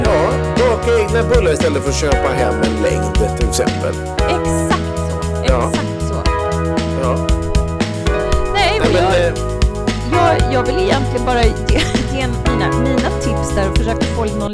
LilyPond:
<<
  \new Staff \with { instrumentName = "Synth keys" } { \time 4/4 \key dis \phrygian \tempo 4 = 116 << { <fis' ais' cis'' dis''>1 | <fis' ais' cis'' fis''>1 | <e' gis' b' dis''>1 | <e' gis' b' dis''>2.~ <e' gis' b' dis''>8 <fis' gis' b' d'' dis''>8~ |
<fis' gis' b' d'' dis''>2.~ <fis' gis' b' d'' dis''>8 <fis' gis' b' fis''>8~ | <fis' gis' b' fis''>2.~ <fis' gis' b' fis''>8 r8 | <e' gis' b' cis''>1 | } \\ { dis4. r2 r8 | dis4. r2 r8 | e4. r2 r8 | e4. r2 gis,8~ |
gis,4 r2 r8 gis,8~ | gis,4 r2. | cis4. r2 r8 | } >> }
  \new Staff \with { instrumentName = "Fingered electric bass" } { \clef bass \time 4/4 \key dis \phrygian dis,8 dis,8 dis,8 dis,8 dis,8 dis,8 fis,8 cis,8 | dis,8 dis,8 dis,8 dis,8 dis,8 dis,8 fis,8 dis,8 | e,8 e,8 e,8 e,8 e,8 e,8 gis,8 dis,8 | e,8 e,8 e,8 e,8 e,8 e,8 gis,8 gis,,8~ |
gis,,8 gis,,8 gis,,8 gis,,8 gis,,8 gis,,8 gis,,8 fis,,8 | gis,,8 gis,,8 gis,,8 gis,,8 gis,,8 gis,,8 b,,8 b,,8 | cis,8 cis,8 cis,8 cis,8 cis,8 cis,8 e,8 b,,8 | }
  \new DrumStaff \with { instrumentName = "Drums" } \drummode { \time 4/4 <cymc bd>16 hh16 hh16 hh16 sn16 hh16 hh16 hh16 hh16 hh16 <hh bd>16 hh16 sn16 hh16 hh16 hh16 | <hh bd>16 hh16 hh16 hh16 sn16 hh16 hh16 hh16 <hh bd>16 hh16 <hh bd>16 hh16 sn16 hh16 hh16 hh16 | <hh bd>16 hh16 hh16 hh16 sn16 hh16 hh16 hh16 hh16 hh16 <hh bd>16 hh16 sn16 hh16 hh16 hh16 | <hh bd>16 hh16 hh16 hh16 sn16 hh16 hh16 hh16 <hh bd>16 hh16 <hh bd>16 hh16 sn16 hh16 <hh bd>16 hh16 |
<hh bd>16 hh16 hh16 hh16 sn16 hh16 hh16 hh16 hh16 hh16 <hh bd>16 hh16 sn16 hh16 hh16 hh16 | <hh bd>16 hh16 hh16 hh16 sn16 hh16 hh16 hh16 <hh bd>16 hh16 <hh bd>16 hh16 sn16 hh16 hh16 hh16 | <hh bd>16 hh16 hh16 hh16 sn16 hh16 hh16 hh16 hh16 hh16 <hh bd>16 hh16 sn16 hh16 hh16 hh16 | }
>>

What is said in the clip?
Ja, baka egna bullar istället för att köpa hem en längd till exempel. Exakt så. Exakt ja. så. Ja. Nej, Nej men, jag, eh, jag, jag vill egentligen bara ge, ge mina, mina tips där och försöka få någon